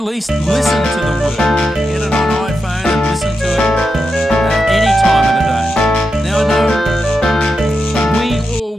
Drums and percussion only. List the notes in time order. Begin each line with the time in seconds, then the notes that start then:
0.29 cowbell, long guiro
0.66 high conga, short guiro
0.84 high conga, short guiro
1.02 cowbell, low conga, long guiro
1.39 high conga, low timbale, short guiro
1.57 short guiro
1.75 cowbell, long guiro
2.12 high conga, short guiro
2.30 high conga, short guiro
2.48 cowbell, low conga, long guiro
2.85 high conga, low conga, low timbale, short guiro
3.04 short guiro
3.21 cowbell, long guiro
3.58 high conga, short guiro
3.77 short guiro
3.94 cowbell, low conga, long guiro
4.31 high conga, short guiro
4.50 short guiro
4.67 cowbell, long guiro
5.04 high conga, short guiro
5.23 high conga, short guiro
5.40 cowbell, low conga, long guiro
5.76 high conga, short guiro
5.95 short guiro
6.13 cowbell, long guiro
6.50 high conga, short guiro
6.67 high conga, short guiro
6.85 cowbell, low conga, long guiro
7.22 high conga, low timbale, short guiro
7.41 short guiro
7.58 cowbell, low conga, long guiro
7.94 high conga, short guiro
8.12 high conga, short guiro
8.30 cowbell, low conga, long guiro